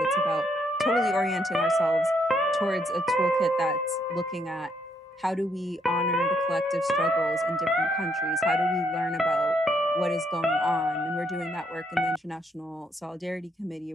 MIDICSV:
0, 0, Header, 1, 2, 480
1, 0, Start_track
1, 0, Tempo, 760456
1, 23, Time_signature, 4, 2, 24, 8
1, 7673, End_track
2, 0, Start_track
2, 0, Title_t, "Pedal steel guitar"
2, 0, Program_c, 0, 26
2, 30, Note_on_c, 0, 74, 78
2, 506, Note_off_c, 0, 74, 0
2, 508, Note_on_c, 0, 78, 89
2, 975, Note_off_c, 0, 78, 0
2, 978, Note_on_c, 0, 76, 79
2, 1455, Note_on_c, 0, 74, 87
2, 1476, Note_off_c, 0, 76, 0
2, 1945, Note_on_c, 0, 72, 62
2, 1955, Note_off_c, 0, 74, 0
2, 2400, Note_off_c, 0, 72, 0
2, 3696, Note_on_c, 0, 71, 67
2, 3872, Note_on_c, 0, 73, 67
2, 3876, Note_off_c, 0, 71, 0
2, 4354, Note_on_c, 0, 76, 79
2, 4364, Note_off_c, 0, 73, 0
2, 4838, Note_off_c, 0, 76, 0
2, 4841, Note_on_c, 0, 79, 82
2, 5315, Note_off_c, 0, 79, 0
2, 5318, Note_on_c, 0, 78, 83
2, 5803, Note_off_c, 0, 78, 0
2, 5806, Note_on_c, 0, 76, 80
2, 6106, Note_on_c, 0, 74, 83
2, 6107, Note_off_c, 0, 76, 0
2, 6589, Note_on_c, 0, 78, 83
2, 6591, Note_off_c, 0, 74, 0
2, 7239, Note_off_c, 0, 78, 0
2, 7239, Note_on_c, 0, 76, 83
2, 7548, Note_off_c, 0, 76, 0
2, 7555, Note_on_c, 0, 78, 89
2, 7673, Note_off_c, 0, 78, 0
2, 7673, End_track
0, 0, End_of_file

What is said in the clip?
It's about totally orienting ourselves towards a toolkit that's looking at how do we honor the collective struggles in different countries? How do we learn about what is going on? And we're doing that work in the International Solidarity Committee.